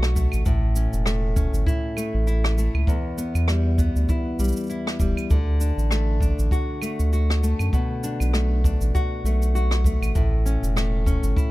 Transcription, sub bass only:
0.00 0.27 B1 loud
0.33 0.43 A1 medium
0.46 0.88 A1 medium
0.93 1.48 E1 medium
1.53 1.64 G1 loud
2.14 2.69 A1 loud
2.74 2.85 C#2 medium
3.35 3.90 E2 medium
3.96 4.06 D2 loud
4.39 4.53 B1 medium
5.00 5.13 E1 medium
5.30 5.72 D2 medium
5.77 6.33 A1 medium
6.38 6.49 A1 loud
6.99 7.54 D2 loud
7.60 7.70 F#2 medium
8.20 8.75 B1 medium
8.81 8.91 A1 loud
9.24 9.96 B1 loud
10.02 10.12 A1 medium
10.16 10.57 A1 medium
10.62 11.17 E1 medium
11.23 11.34 G1 loud

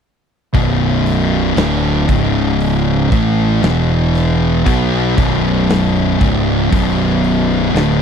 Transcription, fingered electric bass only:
0.55 1.53 B0 loud
1.57 2.05 D1 medium
2.09 3.08 C#1 loud
3.12 3.60 A1 loud
3.63 4.62 E1 medium
4.66 5.14 B1 medium
5.18 6.17 B0 loud
6.22 6.69 C#1 loud
6.73 7.71 B0 loud
7.74 8.02 D1 loud

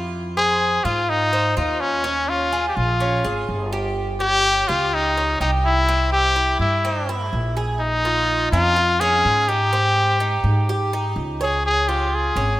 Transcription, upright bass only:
0.00 0.78 F2 medium
0.85 1.52 G#2 medium
1.57 2.70 D#2 medium
2.77 3.21 A#1 medium
3.25 3.47 G#1 medium
3.49 4.62 G1 medium
4.69 5.37 C#2 medium
5.40 6.54 C2 medium
6.59 7.28 G2 medium
7.33 8.46 A#1 medium
8.52 9.20 F2 loud
9.25 10.38 G#2 medium
10.44 11.12 G#2 medium
11.16 12.30 C#2 medium
12.36 12.59 G#1 medium

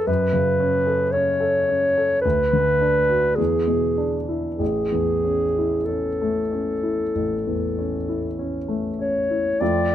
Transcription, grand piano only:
0.00 0.10 F2 soft
0.00 0.10 C#4 soft
0.00 0.10 G#4 soft
0.00 0.11 B4 soft
0.07 2.20 F#2 soft
0.33 0.76 C#3 soft
0.60 1.03 C#4 soft
0.87 1.30 A4 soft
1.14 1.58 C#4 soft
1.41 1.85 A4 soft
1.69 2.13 C#4 soft
1.98 2.25 A4 soft
2.25 3.36 D2 soft
2.53 2.99 D3 soft
2.81 3.27 D4 soft
3.10 3.39 F#4 soft
3.38 4.57 E2 soft
3.67 4.16 B2 soft
3.98 4.48 D4 soft
4.29 4.61 E4 soft
4.59 7.12 A1 soft
4.92 5.44 E2 soft
5.25 5.76 C#4 soft
5.58 6.08 E4 soft
5.89 6.40 C#4 soft
6.22 6.72 A3 soft
6.52 7.03 C#4 soft
6.83 7.35 E4 soft
7.15 9.56 A1 soft
7.47 7.97 E2 soft
7.79 8.27 C#4 soft
8.09 8.57 E4 soft
8.39 8.87 C#4 soft
8.68 9.18 A3 soft
8.99 9.48 C#4 soft
9.30 9.61 E4 soft
9.61 9.94 F2 soft
9.61 9.94 A3 soft
9.61 9.94 C4 soft
9.61 9.94 F4 soft

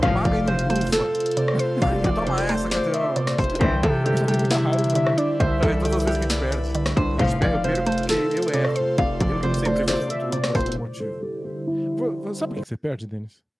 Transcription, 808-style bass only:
0.03 0.24 F1 loud
0.25 1.00 F1 loud
1.82 2.03 F1 loud
2.04 2.80 F1 loud
3.39 3.60 F1 loud
3.61 3.83 C2 loud
3.83 5.14 C3 loud
5.40 5.62 C2 loud
5.63 6.93 C2 loud
6.97 7.18 C2 loud
7.19 7.41 F1 loud
7.42 8.17 F1 loud
8.98 9.20 F1 loud
9.21 9.96 F1 loud
10.55 10.77 F1 loud

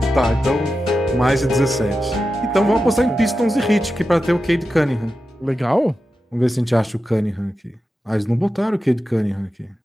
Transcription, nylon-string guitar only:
0.00 0.42 C3 soft
0.00 0.31 A#3 soft
0.00 0.31 E4 medium
0.00 0.31 G4 medium
0.44 1.27 F3 soft
0.44 0.72 A#3 soft
0.44 0.72 D#4 soft
0.44 0.72 G#4 soft
0.86 1.46 A#3 medium
0.86 1.47 D#4 medium
0.86 1.47 G#4 soft
1.29 2.11 C3 soft
1.49 2.09 A#3 medium
1.49 2.10 D#4 medium
1.49 2.10 G#4 medium
2.13 2.95 A#2 soft
2.13 2.52 G#3 soft
2.13 2.52 C4 soft
2.13 2.52 D#4 medium
2.55 2.97 G#3 soft
2.55 2.97 C4 medium
2.55 2.97 D#4 soft
2.97 3.79 F3 soft
3.19 3.57 G#3 soft
3.19 3.58 C4 soft
3.19 3.58 D#4 medium
3.61 4.20 A#3 medium
3.61 4.20 D#4 medium
3.61 4.21 G#4 medium
3.82 4.64 F3 soft
4.24 4.83 A#3 soft
4.24 4.83 D#4 soft
4.24 4.84 G#4 medium
4.66 5.47 C3 soft
4.86 5.46 A#3 medium
4.86 5.46 D#4 medium
4.86 5.46 G#4 medium
5.50 6.32 A#2 soft
5.50 5.88 G#3 soft
5.50 5.89 C4 soft
5.50 5.89 D#4 medium
5.91 6.51 G#3 soft
5.91 6.51 C4 soft
5.91 6.51 D#4 medium
6.34 7.16 F3 soft
6.55 6.93 G#3 soft
6.55 6.93 C4 soft
6.55 6.94 D#4 medium
6.96 7.14 G#3 medium
6.96 7.14 C4 medium
6.96 7.14 D#4 medium

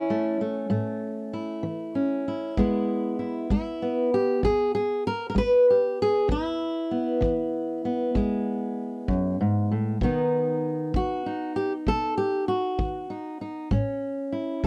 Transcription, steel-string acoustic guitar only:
0.00 0.34 E3 medium
0.00 1.64 C#4 medium
0.00 0.39 E4 medium
0.10 0.40 A3 soft
0.41 0.69 A3 soft
0.70 1.26 A2 medium
0.70 2.53 A3 medium
1.33 2.27 E4 soft
1.63 2.19 E3 medium
1.95 2.54 C#4 medium
2.28 2.59 E4 medium
2.57 3.13 E2 medium
2.57 3.51 G#3 medium
2.57 3.82 B3 medium
2.57 3.19 E4 medium
3.19 3.50 E4 soft
3.51 4.07 G#3 medium
3.51 4.13 E4 medium
3.82 6.91 B3 medium
4.14 4.44 G4 medium
4.43 4.99 E2 medium
4.43 4.74 G#4 loud
4.75 5.06 G#4 medium
5.07 5.28 A#4 medium
5.30 5.37 A#4 medium
5.35 5.91 G#3 medium
5.35 5.68 B4 loud
5.70 6.00 G4 medium
6.02 6.31 G#4 loud
6.28 6.85 E2 medium
6.28 10.02 E4 medium
6.91 7.85 B3 soft
7.21 7.77 E3 medium
7.85 10.01 B3 soft
8.15 8.71 E2 medium
8.15 9.97 G#3 medium
9.08 9.39 F#2 medium
9.41 9.71 G#2 medium
9.71 10.01 A2 medium
10.02 10.57 B2 medium
10.02 10.95 D#3 medium
10.02 13.69 B3 medium
10.02 11.25 D#4 medium
10.96 11.50 D#3 medium
10.96 11.56 F#4 medium
11.26 13.09 D#4 soft
11.56 11.72 G4 medium
11.88 12.43 B2 medium
11.88 12.17 A4 loud
12.18 12.48 G4 medium
12.48 13.41 F#4 medium
12.78 13.34 D#3 medium
13.10 13.40 D#4 soft
13.41 13.68 D#4 soft
13.71 14.27 A2 medium
13.71 14.67 C#4 medium
14.32 14.67 E4 medium

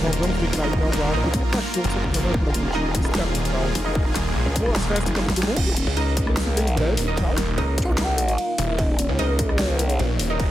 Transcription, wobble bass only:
0.53 0.92 F1 loud
1.24 1.42 C#2 loud
2.34 3.13 D#1 medium
3.75 4.14 F1 loud
4.46 4.64 C#2 loud
4.66 4.74 F1 loud
5.06 5.35 F#1 loud
5.57 5.85 D#1 medium
5.97 6.53 C#2 loud
6.53 6.76 C2 loud
7.58 8.37 C#2 loud
8.79 9.07 D#1 medium
9.19 9.75 C#2 loud
9.75 9.98 C2 loud

